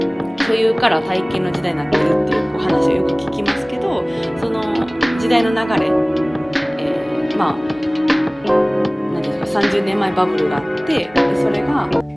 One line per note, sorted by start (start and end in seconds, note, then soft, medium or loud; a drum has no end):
0.00 0.26 F#1 loud
0.00 1.91 E3 medium
0.00 1.88 F#3 medium
0.00 1.91 A#3 medium
0.00 1.89 C#4 medium
0.00 1.90 E4 medium
0.00 1.91 F#4 medium
0.00 1.91 A#4 medium
0.00 closed hi-hat medium
0.20 kick medium
0.38 snare loud
0.38 closed hi-hat medium
0.78 1.17 G#1 medium
0.78 kick medium
1.15 1.48 F#1 loud
1.15 closed hi-hat medium
1.35 kick loud
1.54 1.71 F#1 medium
1.54 kick medium
1.54 closed hi-hat medium
1.92 2.09 G#1 loud
1.92 2.69 G#3 medium
1.92 2.70 D#4 medium
1.92 2.70 F#4 medium
1.92 2.00 A#4 medium
1.92 cross-stick loud
1.92 snare loud
1.92 closed hi-hat medium
2.01 2.74 C5 medium
2.12 2.28 F#1 loud
2.12 kick medium
2.31 cross-stick medium
2.31 open hi-hat medium
2.51 2.67 C2 medium
2.67 3.34 C#2 loud
2.67 5.72 C#3 medium
2.67 8.43 C#3 medium
2.67 5.75 B3 medium
2.67 5.73 C#4 medium
2.67 5.75 E4 medium
2.67 5.74 E4 medium
2.67 kick loud
2.67 closed hi-hat medium
2.72 5.75 B4 medium
3.09 closed hi-hat medium
3.27 kick medium
3.46 snare loud
3.46 closed hi-hat medium
3.85 4.17 B1 loud
4.23 4.56 A#1 loud
4.23 closed hi-hat medium
4.42 kick medium
4.62 4.78 B1 medium
4.62 closed hi-hat medium
4.75 closed hi-hat medium
4.82 kick loud
4.88 closed hi-hat medium
5.01 cross-stick loud
5.01 snare loud
5.01 closed hi-hat medium
5.40 closed hi-hat medium
5.75 6.42 D#2 loud
5.75 8.42 D#3 medium
5.75 8.44 F#3 medium
5.75 8.42 D#4 medium
5.75 8.44 D#4 medium
5.75 8.43 F#4 medium
5.75 kick loud
5.75 closed hi-hat medium
5.80 8.44 C#5 medium
6.17 closed hi-hat medium
6.35 kick medium
6.53 snare loud
6.53 closed hi-hat medium
6.93 7.25 B1 loud
7.31 7.64 A#1 loud
7.31 closed hi-hat medium
7.50 kick loud
7.70 7.86 A#1 loud
7.70 kick medium
7.70 closed hi-hat medium
7.83 closed hi-hat medium
7.95 closed hi-hat medium
8.08 8.16 B1 soft
8.08 cross-stick loud
8.08 snare loud
8.08 closed hi-hat medium
8.27 8.48 B1 medium
8.27 kick medium
8.44 9.43 G#1 loud
8.44 11.13 C3 medium
8.44 11.11 G#3 medium
8.44 11.13 G#3 medium
8.44 11.12 D#4 medium
8.44 11.13 F#4 medium
8.44 11.12 F#4 medium
8.44 closed hi-hat medium
8.49 11.13 C5 medium
8.85 kick loud
8.85 closed hi-hat medium
9.24 closed hi-hat medium
9.43 kick loud
9.61 snare loud
9.61 closed hi-hat medium
10.01 10.33 C2 loud
10.38 10.71 A#1 loud
10.38 closed hi-hat medium
10.58 kick loud
10.77 10.94 G#1 medium
10.77 closed hi-hat medium
10.90 closed hi-hat medium
10.97 kick loud
11.03 closed hi-hat medium
11.15 11.94 C#2 loud
11.15 11.92 C#3 medium
11.15 11.91 C#4 medium
11.15 11.93 F4 medium
11.15 11.94 B4 medium
11.15 cross-stick loud
11.15 snare loud
11.15 closed hi-hat medium
11.54 closed hi-hat medium
11.91 12.01 F#1 loud
11.91 12.01 F#3 medium
11.91 12.01 C#4 medium
11.91 12.01 E4 medium
11.91 kick loud
11.91 closed hi-hat medium
11.96 12.01 A#4 medium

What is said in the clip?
所有から体験の時代になってるっていうこう話をよく聞きますけどその時代の流れ、えー、まあ 何て言うんですか30年前バブルがあってでそれが